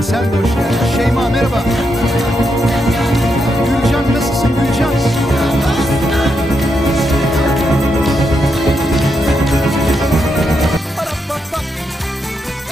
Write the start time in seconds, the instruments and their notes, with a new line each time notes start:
Already playing: synth drone G3 D4 G4 A#4, grand piano A#5 A#6
0.08 analog synth bass G2, cello section G2, viola section D3 A#3, synth arpeggio sound G3
0.20 analog synth bass G2, cello section G2, viola section A#3 G4, synth arpeggio sound G4
0.32 analog synth bass G2, cello section G2, viola section G3 D4, synth arpeggio sound G4
0.43 detuned saw bass A#1, double bass section A#1, tuba A#1, analog synth bass A#2, cello section A#2, synth arpeggio sound A#3, synth drone A#3 C#4 F4 A#4, french horn section C#4 F4, viola section C#4, violin section A#4 F5, taiko
0.56 analog synth bass A#2, cello section A#2, viola section C#4, violin section C#4, synth arpeggio sound A#4
0.68 double bass section A#1, tuba A#1, cello section A#2, analog synth bass A#2, viola section C#4, synth arpeggio sound C#4, violin section F4
0.80 cello section A#2, analog synth bass A#2, synth arpeggio sound A#3, viola section C#4, violin section A#4, taiko
0.92 double bass section A#1, tuba A#1, cello section A#2, analog synth bass A#2, violin section C#4, viola section C#4, synth arpeggio sound C#4, grand piano F6
1.05 cello section A#2, analog synth bass A#2, synth arpeggio sound A#3, viola section C#4, violin section A#4, taiko
1.17 double bass section A#1, tuba A#1, cello section A#2, analog synth bass A#3, violin section C#4, viola section C#4, synth arpeggio sound F4
1.29 analog synth bass A#2
1.41 tuba A#1, double bass section A#1, cello section A#2, analog synth bass A#2, synth arpeggio sound A#3, viola section C#4, violin section A#4, taiko
1.53 cello section A#2, analog synth bass A#2, synth arpeggio sound C#4, viola section C#4, violin section C#4
1.65 double bass section A#1, tuba A#1, cello section A#2, analog synth bass A#2, synth arpeggio sound A#3, viola section C#4, violin section A#4, taiko
1.77 cello section A#2, analog synth bass A#3, viola section C#4, violin section C#4, synth arpeggio sound F4
1.90 analog synth bass A#2
2.01 cello section A#2, analog synth bass A#2, synth arpeggio sound A#3, viola section C#4, violin section A#4, taiko
2.13 double bass section A#1, tuba A#1, analog synth bass A#2, cello section A#2, viola section C#4, violin section C#4, synth arpeggio sound A#4
2.26 cello section A#2, analog synth bass A#2, synth arpeggio sound A#3, viola section C#4, violin section A#4, taiko
2.38 tuba A#1, double bass section A#1, cello section A#2, analog synth bass A#2, viola section C#4, synth arpeggio sound C#4, violin section C#4
2.50 cello section A#2, analog synth bass A#2, viola section C#4, violin section F4, synth arpeggio sound A#4
2.62 tuba A#1, double bass section A#1, cello section A#2, analog synth bass A#2, synth arpeggio sound A#3, viola section C#4, violin section A#4
2.74 cello section A#2, analog synth bass A#2, viola section C#4, violin section C#4, synth arpeggio sound C#4
2.86 double bass section A#1, tuba A#1, cello section A#2, analog synth bass A#2, synth arpeggio sound A#3, viola section C#4, violin section A#4, taiko
2.98 analog synth bass A#2, cello section A#2, viola section C#4, violin section C#4, synth arpeggio sound A#4
3.10 double bass section A#1, tuba A#1, cello section A#2, analog synth bass A#2, viola section C#4, synth arpeggio sound C#4, violin section F4
3.22 analog synth bass A#2, cello section A#2, synth arpeggio sound A#3, viola section C#4, violin section A#4, taiko
3.34 tuba A#1, double bass section A#1, analog synth bass A#2, cello section A#2, viola section C#4, synth arpeggio sound C#4, violin section C#4
3.46 cello section A#2, analog synth bass A#2, synth arpeggio sound A#3, viola section C#4, violin section A#4, taiko
3.58 tuba A#1, double bass section A#1, cello section A#2, analog synth bass A#3, viola section C#4, violin section C#4, synth arpeggio sound F4
3.72 analog synth bass A#2
3.83 double bass section A#1, tuba A#1, analog synth bass A#2, cello section A#2, synth arpeggio sound A#3, viola section C#4, violin section A#4, taiko
3.95 analog synth bass A#2, cello section A#2, viola section C#4, synth arpeggio sound C#4, violin section C#4
4.07 tuba A#1, double bass section A#1, analog synth bass A#2, cello section A#2, synth arpeggio sound A#3, viola section C#4, violin section A#4, taiko
4.20 cello section A#2, analog synth bass A#3, viola section C#4, violin section C#4, synth arpeggio sound F4
4.32 analog synth bass A#2
4.43 analog synth bass A#2, cello section A#2, synth arpeggio sound A#3, viola section C#4, violin section A#4, taiko
4.56 double bass section A#1, tuba A#1, cello section A#2, analog synth bass A#2, viola section C#4, violin section C#4, synth arpeggio sound A#4
4.67 analog synth bass A#2, cello section A#2, synth arpeggio sound A#3, viola section C#4, violin section A#4, taiko
4.79 tuba A#1, double bass section A#1, analog synth bass A#2, cello section A#2, viola section C#4, synth arpeggio sound C#4, violin section C#4
4.91 analog synth bass A#2, cello section A#2, viola section C#4, violin section F4, synth arpeggio sound A#4
5.03 tuba A#1, double bass section A#1, cello section A#2, analog synth bass A#2, synth arpeggio sound A#3, viola section C#4, violin section A#4
5.16 cello section A#2, analog synth bass A#2, viola section C#4, violin section C#4, synth arpeggio sound C#4
5.28 tuba C#2, detuned saw bass C#2, analog synth bass C#2, double bass section C#2, cello section C#3, synth arpeggio sound C#3, french horn section G#3 E4, synth drone G#3 C#4 E4 C#5, viola section C#4, violin section G#4 E5, taiko
5.41 analog synth bass C#2, cello section C#3, violin section C#4, viola section C#4, synth arpeggio sound C#4
5.52 tuba C#2, analog synth bass C#2, double bass section C#2, cello section C#3, synth arpeggio sound E3, viola section C#4, violin section E4
5.64 analog synth bass C#2, cello section C#3, synth arpeggio sound C#3, viola section C#4, violin section G#4, taiko
5.76 tuba C#2, analog synth bass C#2, double bass section C#2, cello section C#3, synth arpeggio sound E3, viola section C#4, violin section C#4
5.88 analog synth bass C#2, synth arpeggio sound C#3, cello section C#3, viola section C#4, violin section G#4, taiko
6.00 tuba C#2, double bass section C#2, analog synth bass C#3, cello section C#3, synth arpeggio sound G#3, viola section C#4, violin section C#4
6.13 analog synth bass C#2
6.24 tuba C#2, analog synth bass C#2, double bass section C#2, synth arpeggio sound C#3, cello section C#3, viola section C#4, violin section G#4, taiko
6.37 analog synth bass C#2, cello section C#3, synth arpeggio sound E3, viola section C#4, violin section C#4
6.49 analog synth bass C#2, tuba C#2, double bass section C#2, synth arpeggio sound C#3, cello section C#3, viola section C#4, violin section G#4, taiko
6.61 analog synth bass C#3, cello section C#3, synth arpeggio sound G#3, viola section C#4, violin section C#4
6.73 analog synth bass C#2
6.85 analog synth bass C#2, synth arpeggio sound C#3, cello section C#3, viola section C#4, violin section G#4, taiko
6.97 tuba C#2, analog synth bass C#2, double bass section C#2, cello section C#3, viola section C#4, synth arpeggio sound C#4, violin section C#4
7.09 analog synth bass C#2, synth arpeggio sound C#3, cello section C#3, viola section C#4, violin section G#4, taiko
7.21 tuba C#2, double bass section C#2, analog synth bass C#2, cello section C#3, synth arpeggio sound E3, viola section C#4, violin section C#4
7.34 analog synth bass C#2, cello section C#3, viola section C#4, synth arpeggio sound C#4, violin section E4
7.45 tuba C#2, double bass section C#2, analog synth bass C#2, synth arpeggio sound C#3, cello section C#3, viola section C#4, violin section G#4, grand piano G#5 G#6
7.58 analog synth bass C#2, cello section C#3, synth arpeggio sound E3, viola section C#4, violin section C#4
7.69 tuba C#2, analog synth bass C#2, double bass section C#2, synth arpeggio sound C#3, cello section C#3, viola section C#4, violin section G#4, taiko
7.82 analog synth bass C#2, cello section C#3, viola section C#4, synth arpeggio sound C#4, violin section C#4
7.93 tuba C#2, analog synth bass C#2, double bass section C#2, cello section C#3, synth arpeggio sound E3, viola section C#4, violin section E4
8.06 analog synth bass C#2, cello section C#3, synth arpeggio sound C#3, viola section C#4, violin section G#4, taiko
8.18 tuba C#2, analog synth bass C#2, double bass section C#2, cello section C#3, synth arpeggio sound E3, viola section C#4, violin section C#4
8.30 analog synth bass C#2, cello section C#3, synth arpeggio sound C#3, viola section C#4, violin section G#4, taiko
8.42 tuba C#2, double bass section C#2, cello section C#3, analog synth bass C#3, synth arpeggio sound G#3, violin section C#4, viola section C#4
8.55 analog synth bass C#2
8.66 tuba C#2, analog synth bass C#2, double bass section C#2, cello section C#3, synth arpeggio sound C#3, viola section C#4, violin section G#4, taiko
8.79 analog synth bass C#2, cello section C#3, synth arpeggio sound E3, viola section C#4, violin section C#4
8.90 tuba C#2, double bass section C#2, analog synth bass C#2, cello section C#3, synth arpeggio sound C#3, viola section C#4, violin section G#4, taiko
9.03 analog synth bass C#3, cello section C#3, synth arpeggio sound G#3, violin section C#4, viola section C#4
9.16 analog synth bass C#2
9.26 analog synth bass C#2, cello section C#3, synth arpeggio sound C#3, viola section C#4, violin section G#4, taiko
9.39 analog synth bass C#2, double bass section C#2, tuba C#2, cello section C#3, synth arpeggio sound C#4, violin section C#4, viola section C#4
9.51 analog synth bass C#2, cello section C#3, synth arpeggio sound C#3, viola section C#4, violin section G#4, taiko
9.62 analog synth bass C#2, tuba C#2, double bass section C#2, cello section C#3, synth arpeggio sound E3, violin section C#4, viola section C#4
9.75 analog synth bass C#2, cello section C#3, synth arpeggio sound C#4, viola section C#4, violin section E4
9.86 analog synth bass C#2, double bass section C#2, tuba C#2, synth arpeggio sound C#3, cello section C#3, viola section C#4, violin section G#4
9.99 analog synth bass C#2, cello section C#3, synth arpeggio sound E3, violin section C#4, viola section C#4
10.11 detuned saw bass D#1, analog synth bass D#2, tuba D#2, double bass section D#2, synth arpeggio sound D#3, cello section D#3, synth drone F#3 A#3 D#4 D#5, french horn section F#3 D#4, viola section A#3, violin section F#4 D#5, taiko
10.23 analog synth bass D#2, cello section D#3, violin section A#3, viola section A#3, synth arpeggio sound D#4
10.35 analog synth bass D#2, tuba D#2, double bass section D#2, cello section D#3, synth arpeggio sound F#3, viola section A#3, violin section D#4, grand piano F5 F6
10.47 analog synth bass D#2, synth arpeggio sound D#3, cello section D#3, viola section A#3, violin section F#4, taiko
10.60 analog synth bass D#2, tuba D#2, double bass section D#2, cello section D#3, synth arpeggio sound F#3, violin section A#3, viola section A#3
10.72 analog synth bass D#2, cello section D#3, synth arpeggio sound D#3, viola section A#3, violin section F#4, taiko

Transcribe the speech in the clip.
Sen de hoş geldin. Şeyma merhaba. Gülcan nasılsın Gülcan?